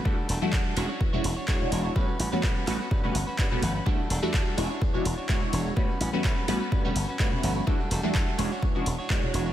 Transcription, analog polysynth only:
X:1
M:4/4
L:1/16
Q:"Swing 16ths" 1/4=126
K:Edor
V:1 name="Analog polysynth"
[G,A,DEF] z2 [G,A,DEF] z2 [^G,CDEF] z2 [G,CDEF] z2 [G,DEFc]4 | [G,A,B,CF] z2 [G,A,B,CF] z2 [G,A,B,CF] z2 [G,A,B,CF] z3 [G,A,B,CF] z2 | [G,A,DEF] z2 [G,A,DEF] z2 [^G,CDEF] z2 [G,CDEF] z2 [G,DEFc]4 | [G,A,B,CF] z2 [G,A,B,CF] z2 [G,A,B,CF] z2 [G,A,B,CF] z2 [G,A,B,CF]4 |
[G,A,DEF] z2 [G,A,DEF] z2 [^G,CDEF] z2 [G,CDEF] z2 [G,DEFc]4 |]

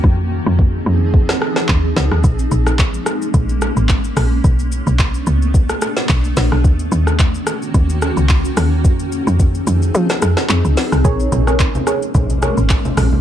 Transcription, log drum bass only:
X:1
M:4/4
L:1/16
Q:"Swing 16ths" 1/4=109
K:Bbm
V:1 name="Log drum bass" clef=bass
F,,3 F,,3 F,,4 z2 E,,2 D,, E,, | B,,,2 B,,,4 z2 B,,,3 A,,,3 B,,,2 | =B,,,3 B,,,3 D,,4 z2 B,,,2 _B,,, =B,,, | E,,2 E,,4 z2 E,,3 D,,3 E,,2 |
F,,3 F,,3 F,,2 F, z F,, z F,, D,, z C,, | B,,,2 B,,,4 z2 B,,,3 A,,,3 B,,,2 |]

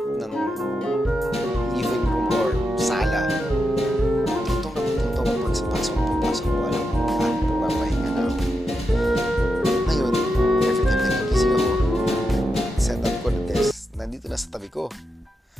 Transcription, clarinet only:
X:1
M:2/4
L:1/16
Q:"Swing" 1/4=123
K:Db
V:1 name="Clarinet"
A2 E F F2 A2 | [K:Bbm] B3 G F2 F2 | E2 F G G4 | c3 B A4 |
=A2 E F F2 A2 | B3 G F4 | E2 E F F4 | E4 E4 |
D6 z2 | B6 G2 | F2 F G G4 | c3 A G4 |
F6 z2 | z6 A2 |]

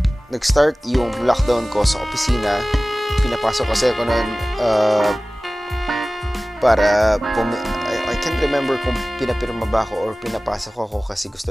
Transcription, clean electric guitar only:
X:1
M:4/4
L:1/8
Q:"Swing 16ths" 1/4=67
K:Fdor
V:1 name="Clean electric guitar"
z8 | z [DFB] z [DFB] z [DFB] z [DFB] | [CEA]8 |]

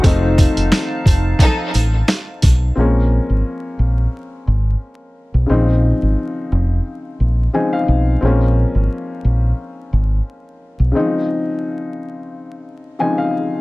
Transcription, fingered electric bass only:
X:1
M:4/4
L:1/16
Q:"Swing 16ths" 1/4=88
K:Bbm
V:1 name="Fingered electric bass" clef=bass
F,,,3 F,,, z2 F,,,2 z2 =A,,,2 z2 _C,,2 | B,,,3 A,,, z2 B,,,2 z2 A,,,2 z3 _C,, | B,,,3 A,,, z2 F,,,2 z2 B,,,2 z2 _C,,2 | B,,,3 A,,, z2 B,,,2 z2 A,,,2 z3 _C,, |
z16 |]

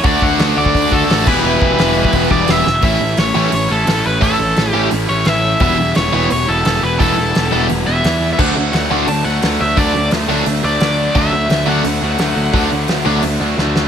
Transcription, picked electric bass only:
X:1
M:4/4
L:1/8
Q:1/4=173
K:D
V:1 name="Picked electric bass" clef=bass
D,, D,, D,, D,, D,, D,, A,,, E,,, | E,,, E,,, E,,,2 E,,, E,,, E,,, E,,, | A,,, A,,, A,,, A,,, A,,, A,,, A,,, A,,, | A,,, A,,, A,,, A,,, A,,, A,,, A,,,2 |
E,,, E,,, E,,, E,,, E,,, E,,, E,,, E,,, | E,,, E,,, E,,, E,,, E,,, E,,, E,,2 | D,, D,, D,, D,, D,, D,, D,, D,, | D,, D,, D,, D,, D,, D,, D,,2 |
D,, D,, D,, D,, D,, D,, D,, D,, | D,, D,, D,, D,, D,, D,, D,,2 |]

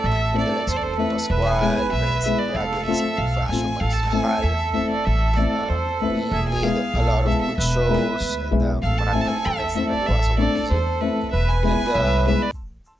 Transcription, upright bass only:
X:1
M:2/4
L:1/8
Q:1/4=96
K:none
V:1 name="Upright bass" clef=bass
A,,,2 E,,2 | E,,,2 B,,,2 | F,,,2 B,,, A,,, | A,,,2 E,,2 |
A,,,2 E,,2 | E,,,2 B,,,2 | E,,,2 D,, B,,, | A,,,2 E,,2 |
A,,,2 E,,2 | E,,,2 C,,2 |]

